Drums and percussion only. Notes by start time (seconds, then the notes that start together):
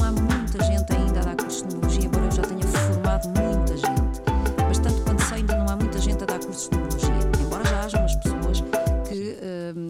0.17 shaker
0.30 kick, clap, shaker
0.47 shaker
0.59 cross-stick, shaker
0.78 shaker
0.91 shaker
1.08 shaker
1.22 shaker
1.39 cross-stick, shaker
1.52 shaker
1.70 shaker
1.83 shaker
2.01 shaker
2.13 shaker
2.31 shaker
2.43 cross-stick, shaker
2.62 shaker
2.75 cross-stick, clap, shaker
2.92 shaker
3.04 cross-stick, shaker
3.23 shaker
3.36 kick, shaker
3.53 shaker
3.67 shaker
3.84 cross-stick, shaker
3.97 kick, shaker
4.15 shaker
4.27 kick, cross-stick, shaker
4.46 cross-stick, shaker
4.58 shaker
4.76 shaker
4.89 kick, open hi-hat, shaker
5.07 shaker
5.19 kick, clap, shaker
5.37 shaker
5.49 cross-stick, shaker
5.68 shaker
5.80 kick, shaker
5.97 shaker
6.12 shaker
6.28 cross-stick, shaker
6.41 shaker
6.60 shaker
6.72 kick, shaker
6.91 shaker
7.03 shaker
7.21 shaker
7.34 kick, cross-stick, open hi-hat, shaker
7.52 shaker
7.64 kick, cross-stick, clap, shaker
7.82 shaker
7.94 cross-stick, shaker
8.12 shaker
8.25 kick, shaker
8.42 shaker
8.57 shaker
8.73 cross-stick, shaker
8.86 kick, shaker
9.05 shaker